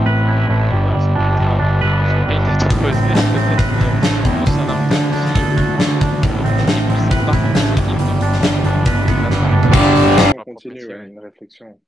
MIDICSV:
0, 0, Header, 1, 5, 480
1, 0, Start_track
1, 0, Tempo, 439883
1, 1026, Time_signature, 4, 2, 24, 8
1, 11262, End_track
2, 0, Start_track
2, 0, Title_t, "Clean electric guitar"
2, 0, Program_c, 0, 27
2, 0, Note_on_c, 0, 45, 69
2, 0, Note_on_c, 0, 57, 66
2, 0, Note_on_c, 0, 60, 59
2, 65, Note_on_c, 0, 71, 65
2, 300, Note_off_c, 0, 45, 0
2, 306, Note_on_c, 0, 64, 58
2, 533, Note_off_c, 0, 57, 0
2, 546, Note_on_c, 0, 57, 59
2, 775, Note_off_c, 0, 57, 0
2, 780, Note_on_c, 0, 55, 57
2, 786, Note_off_c, 0, 60, 0
2, 786, Note_off_c, 0, 64, 0
2, 1003, Note_off_c, 0, 55, 0
2, 1017, Note_on_c, 0, 55, 66
2, 1260, Note_on_c, 0, 62, 59
2, 1487, Note_off_c, 0, 55, 0
2, 1500, Note_on_c, 0, 55, 59
2, 1727, Note_off_c, 0, 62, 0
2, 1741, Note_on_c, 0, 62, 59
2, 1974, Note_off_c, 0, 71, 0
2, 1979, Note_on_c, 0, 71, 64
2, 2225, Note_on_c, 0, 59, 51
2, 2449, Note_off_c, 0, 55, 0
2, 2463, Note_on_c, 0, 55, 56
2, 2691, Note_off_c, 0, 62, 0
2, 2704, Note_on_c, 0, 62, 56
2, 2944, Note_off_c, 0, 71, 0
2, 2945, Note_off_c, 0, 55, 0
2, 2946, Note_off_c, 0, 62, 0
2, 2947, Note_off_c, 0, 59, 0
2, 2950, Note_on_c, 0, 45, 62
2, 3187, Note_on_c, 0, 60, 61
2, 3425, Note_on_c, 0, 57, 60
2, 3657, Note_off_c, 0, 60, 0
2, 3670, Note_on_c, 0, 60, 62
2, 3902, Note_on_c, 0, 71, 65
2, 4150, Note_off_c, 0, 45, 0
2, 4156, Note_on_c, 0, 64, 55
2, 4384, Note_off_c, 0, 57, 0
2, 4388, Note_on_c, 0, 57, 62
2, 4620, Note_off_c, 0, 60, 0
2, 4633, Note_on_c, 0, 60, 62
2, 4867, Note_off_c, 0, 71, 0
2, 4872, Note_off_c, 0, 60, 0
2, 4873, Note_off_c, 0, 57, 0
2, 4873, Note_off_c, 0, 64, 0
2, 4878, Note_on_c, 0, 50, 59
2, 5108, Note_on_c, 0, 62, 64
2, 5347, Note_off_c, 0, 50, 0
2, 5360, Note_on_c, 0, 50, 67
2, 5584, Note_off_c, 0, 62, 0
2, 5597, Note_on_c, 0, 62, 63
2, 5833, Note_on_c, 0, 69, 65
2, 6073, Note_on_c, 0, 66, 54
2, 6291, Note_off_c, 0, 50, 0
2, 6304, Note_on_c, 0, 50, 58
2, 6541, Note_off_c, 0, 62, 0
2, 6554, Note_on_c, 0, 62, 60
2, 6788, Note_off_c, 0, 50, 0
2, 6790, Note_on_c, 0, 45, 71
2, 6792, Note_off_c, 0, 66, 0
2, 6793, Note_off_c, 0, 62, 0
2, 6793, Note_off_c, 0, 69, 0
2, 7030, Note_on_c, 0, 60, 55
2, 7286, Note_on_c, 0, 57, 62
2, 7514, Note_off_c, 0, 60, 0
2, 7527, Note_on_c, 0, 60, 57
2, 7758, Note_on_c, 0, 71, 69
2, 7991, Note_off_c, 0, 45, 0
2, 7992, Note_on_c, 0, 64, 58
2, 8237, Note_off_c, 0, 57, 0
2, 8250, Note_on_c, 0, 57, 61
2, 8472, Note_off_c, 0, 64, 0
2, 8478, Note_off_c, 0, 57, 0
2, 8479, Note_off_c, 0, 60, 0
2, 8482, Note_on_c, 0, 55, 57
2, 8712, Note_off_c, 0, 55, 0
2, 8726, Note_on_c, 0, 55, 70
2, 8972, Note_on_c, 0, 62, 60
2, 9188, Note_off_c, 0, 55, 0
2, 9201, Note_on_c, 0, 55, 59
2, 9430, Note_off_c, 0, 62, 0
2, 9443, Note_on_c, 0, 62, 66
2, 9671, Note_off_c, 0, 71, 0
2, 9676, Note_on_c, 0, 71, 67
2, 9910, Note_on_c, 0, 59, 58
2, 10142, Note_off_c, 0, 55, 0
2, 10155, Note_on_c, 0, 55, 56
2, 10382, Note_off_c, 0, 62, 0
2, 10395, Note_on_c, 0, 62, 60
2, 10626, Note_off_c, 0, 59, 0
2, 10628, Note_off_c, 0, 71, 0
2, 10629, Note_off_c, 0, 55, 0
2, 10629, Note_off_c, 0, 62, 0
2, 11262, End_track
3, 0, Start_track
3, 0, Title_t, "Distorted electric guitar"
3, 0, Program_c, 1, 30
3, 10620, Note_on_c, 1, 43, 82
3, 10624, Note_on_c, 1, 50, 104
3, 10630, Note_on_c, 1, 55, 108
3, 11096, Note_off_c, 1, 43, 0
3, 11098, Note_off_c, 1, 50, 0
3, 11109, Note_on_c, 1, 43, 96
3, 11111, Note_off_c, 1, 55, 0
3, 11111, Note_on_c, 1, 50, 103
3, 11116, Note_on_c, 1, 55, 91
3, 11262, Note_off_c, 1, 43, 0
3, 11262, Note_off_c, 1, 50, 0
3, 11262, Note_off_c, 1, 55, 0
3, 11262, End_track
4, 0, Start_track
4, 0, Title_t, "Picked electric bass"
4, 0, Program_c, 2, 34
4, 66, Note_on_c, 2, 33, 75
4, 482, Note_off_c, 2, 33, 0
4, 537, Note_on_c, 2, 33, 80
4, 749, Note_off_c, 2, 33, 0
4, 783, Note_on_c, 2, 31, 77
4, 992, Note_off_c, 2, 31, 0
4, 1038, Note_on_c, 2, 31, 77
4, 1241, Note_off_c, 2, 31, 0
4, 1283, Note_on_c, 2, 31, 65
4, 1484, Note_off_c, 2, 31, 0
4, 1524, Note_on_c, 2, 31, 78
4, 1724, Note_off_c, 2, 31, 0
4, 1764, Note_on_c, 2, 31, 74
4, 1964, Note_off_c, 2, 31, 0
4, 1992, Note_on_c, 2, 31, 84
4, 2406, Note_off_c, 2, 31, 0
4, 2483, Note_on_c, 2, 31, 75
4, 2685, Note_off_c, 2, 31, 0
4, 2724, Note_on_c, 2, 31, 68
4, 2925, Note_off_c, 2, 31, 0
4, 2949, Note_on_c, 2, 33, 86
4, 3157, Note_off_c, 2, 33, 0
4, 3192, Note_on_c, 2, 33, 66
4, 3399, Note_off_c, 2, 33, 0
4, 3421, Note_on_c, 2, 33, 73
4, 3633, Note_off_c, 2, 33, 0
4, 3649, Note_on_c, 2, 33, 77
4, 3866, Note_off_c, 2, 33, 0
4, 3915, Note_on_c, 2, 33, 76
4, 4329, Note_off_c, 2, 33, 0
4, 4389, Note_on_c, 2, 33, 75
4, 4597, Note_off_c, 2, 33, 0
4, 4638, Note_on_c, 2, 40, 77
4, 4843, Note_off_c, 2, 40, 0
4, 4877, Note_on_c, 2, 38, 81
4, 5082, Note_off_c, 2, 38, 0
4, 5111, Note_on_c, 2, 38, 68
4, 5319, Note_off_c, 2, 38, 0
4, 5348, Note_on_c, 2, 38, 83
4, 5557, Note_off_c, 2, 38, 0
4, 5590, Note_on_c, 2, 38, 78
4, 5799, Note_off_c, 2, 38, 0
4, 5848, Note_on_c, 2, 38, 76
4, 6257, Note_off_c, 2, 38, 0
4, 6305, Note_on_c, 2, 38, 79
4, 6516, Note_off_c, 2, 38, 0
4, 6568, Note_on_c, 2, 38, 73
4, 6769, Note_off_c, 2, 38, 0
4, 6798, Note_on_c, 2, 33, 83
4, 7003, Note_off_c, 2, 33, 0
4, 7019, Note_on_c, 2, 33, 70
4, 7233, Note_off_c, 2, 33, 0
4, 7264, Note_on_c, 2, 33, 78
4, 7475, Note_off_c, 2, 33, 0
4, 7514, Note_on_c, 2, 33, 78
4, 7722, Note_off_c, 2, 33, 0
4, 7766, Note_on_c, 2, 33, 85
4, 8176, Note_off_c, 2, 33, 0
4, 8221, Note_on_c, 2, 33, 77
4, 8434, Note_off_c, 2, 33, 0
4, 8478, Note_on_c, 2, 31, 84
4, 8683, Note_off_c, 2, 31, 0
4, 8708, Note_on_c, 2, 31, 86
4, 8917, Note_off_c, 2, 31, 0
4, 8944, Note_on_c, 2, 31, 67
4, 9155, Note_off_c, 2, 31, 0
4, 9186, Note_on_c, 2, 31, 77
4, 9396, Note_off_c, 2, 31, 0
4, 9425, Note_on_c, 2, 31, 71
4, 9635, Note_off_c, 2, 31, 0
4, 9669, Note_on_c, 2, 31, 85
4, 10084, Note_off_c, 2, 31, 0
4, 10143, Note_on_c, 2, 31, 74
4, 10352, Note_off_c, 2, 31, 0
4, 10378, Note_on_c, 2, 31, 80
4, 10589, Note_off_c, 2, 31, 0
4, 10629, Note_on_c, 2, 31, 100
4, 10826, Note_off_c, 2, 31, 0
4, 10879, Note_on_c, 2, 31, 92
4, 11071, Note_off_c, 2, 31, 0
4, 11118, Note_on_c, 2, 31, 99
4, 11262, Note_off_c, 2, 31, 0
4, 11262, End_track
5, 0, Start_track
5, 0, Title_t, "Drums"
5, 2951, Note_on_c, 9, 36, 91
5, 2953, Note_on_c, 9, 46, 53
5, 3060, Note_off_c, 9, 36, 0
5, 3062, Note_off_c, 9, 46, 0
5, 3194, Note_on_c, 9, 46, 42
5, 3303, Note_off_c, 9, 46, 0
5, 3438, Note_on_c, 9, 46, 57
5, 3442, Note_on_c, 9, 38, 91
5, 3548, Note_off_c, 9, 46, 0
5, 3551, Note_off_c, 9, 38, 0
5, 3685, Note_on_c, 9, 46, 41
5, 3794, Note_off_c, 9, 46, 0
5, 3916, Note_on_c, 9, 46, 61
5, 3917, Note_on_c, 9, 36, 93
5, 4025, Note_off_c, 9, 46, 0
5, 4026, Note_off_c, 9, 36, 0
5, 4157, Note_on_c, 9, 36, 63
5, 4157, Note_on_c, 9, 46, 45
5, 4266, Note_off_c, 9, 36, 0
5, 4266, Note_off_c, 9, 46, 0
5, 4395, Note_on_c, 9, 46, 54
5, 4399, Note_on_c, 9, 38, 90
5, 4504, Note_off_c, 9, 46, 0
5, 4508, Note_off_c, 9, 38, 0
5, 4637, Note_on_c, 9, 36, 77
5, 4637, Note_on_c, 9, 46, 48
5, 4746, Note_off_c, 9, 46, 0
5, 4747, Note_off_c, 9, 36, 0
5, 4869, Note_on_c, 9, 46, 58
5, 4876, Note_on_c, 9, 36, 88
5, 4978, Note_off_c, 9, 46, 0
5, 4985, Note_off_c, 9, 36, 0
5, 5116, Note_on_c, 9, 46, 43
5, 5226, Note_off_c, 9, 46, 0
5, 5357, Note_on_c, 9, 46, 60
5, 5361, Note_on_c, 9, 38, 99
5, 5466, Note_off_c, 9, 46, 0
5, 5470, Note_off_c, 9, 38, 0
5, 5597, Note_on_c, 9, 46, 40
5, 5706, Note_off_c, 9, 46, 0
5, 5731, Note_on_c, 9, 38, 29
5, 5840, Note_off_c, 9, 38, 0
5, 5843, Note_on_c, 9, 36, 100
5, 5848, Note_on_c, 9, 46, 67
5, 5952, Note_off_c, 9, 36, 0
5, 5957, Note_off_c, 9, 46, 0
5, 6085, Note_on_c, 9, 36, 67
5, 6094, Note_on_c, 9, 46, 39
5, 6194, Note_off_c, 9, 36, 0
5, 6203, Note_off_c, 9, 46, 0
5, 6325, Note_on_c, 9, 46, 52
5, 6328, Note_on_c, 9, 38, 96
5, 6434, Note_off_c, 9, 46, 0
5, 6437, Note_off_c, 9, 38, 0
5, 6562, Note_on_c, 9, 36, 77
5, 6563, Note_on_c, 9, 46, 44
5, 6671, Note_off_c, 9, 36, 0
5, 6672, Note_off_c, 9, 46, 0
5, 6801, Note_on_c, 9, 36, 97
5, 6802, Note_on_c, 9, 46, 52
5, 6910, Note_off_c, 9, 36, 0
5, 6911, Note_off_c, 9, 46, 0
5, 7048, Note_on_c, 9, 46, 41
5, 7157, Note_off_c, 9, 46, 0
5, 7169, Note_on_c, 9, 38, 28
5, 7278, Note_off_c, 9, 38, 0
5, 7283, Note_on_c, 9, 46, 61
5, 7286, Note_on_c, 9, 38, 102
5, 7392, Note_off_c, 9, 46, 0
5, 7395, Note_off_c, 9, 38, 0
5, 7528, Note_on_c, 9, 46, 40
5, 7637, Note_off_c, 9, 46, 0
5, 7758, Note_on_c, 9, 46, 60
5, 7760, Note_on_c, 9, 36, 94
5, 7867, Note_off_c, 9, 46, 0
5, 7869, Note_off_c, 9, 36, 0
5, 7997, Note_on_c, 9, 46, 44
5, 7999, Note_on_c, 9, 36, 66
5, 8107, Note_off_c, 9, 46, 0
5, 8109, Note_off_c, 9, 36, 0
5, 8238, Note_on_c, 9, 46, 57
5, 8241, Note_on_c, 9, 38, 87
5, 8347, Note_off_c, 9, 46, 0
5, 8350, Note_off_c, 9, 38, 0
5, 8478, Note_on_c, 9, 36, 95
5, 8478, Note_on_c, 9, 46, 49
5, 8587, Note_off_c, 9, 36, 0
5, 8587, Note_off_c, 9, 46, 0
5, 8718, Note_on_c, 9, 46, 60
5, 8828, Note_off_c, 9, 46, 0
5, 8958, Note_on_c, 9, 46, 44
5, 9067, Note_off_c, 9, 46, 0
5, 9082, Note_on_c, 9, 38, 27
5, 9191, Note_off_c, 9, 38, 0
5, 9197, Note_on_c, 9, 46, 64
5, 9200, Note_on_c, 9, 38, 95
5, 9306, Note_off_c, 9, 46, 0
5, 9310, Note_off_c, 9, 38, 0
5, 9433, Note_on_c, 9, 46, 43
5, 9542, Note_off_c, 9, 46, 0
5, 9663, Note_on_c, 9, 46, 63
5, 9668, Note_on_c, 9, 36, 91
5, 9773, Note_off_c, 9, 46, 0
5, 9777, Note_off_c, 9, 36, 0
5, 9907, Note_on_c, 9, 46, 46
5, 9908, Note_on_c, 9, 36, 65
5, 10016, Note_off_c, 9, 46, 0
5, 10017, Note_off_c, 9, 36, 0
5, 10153, Note_on_c, 9, 38, 42
5, 10262, Note_off_c, 9, 38, 0
5, 10273, Note_on_c, 9, 48, 51
5, 10382, Note_off_c, 9, 48, 0
5, 10382, Note_on_c, 9, 45, 70
5, 10491, Note_off_c, 9, 45, 0
5, 10508, Note_on_c, 9, 43, 75
5, 10617, Note_off_c, 9, 43, 0
5, 10620, Note_on_c, 9, 49, 121
5, 10625, Note_on_c, 9, 36, 119
5, 10729, Note_off_c, 9, 49, 0
5, 10734, Note_off_c, 9, 36, 0
5, 10864, Note_on_c, 9, 46, 59
5, 10973, Note_off_c, 9, 46, 0
5, 11104, Note_on_c, 9, 46, 85
5, 11107, Note_on_c, 9, 38, 122
5, 11213, Note_off_c, 9, 46, 0
5, 11216, Note_off_c, 9, 38, 0
5, 11262, End_track
0, 0, End_of_file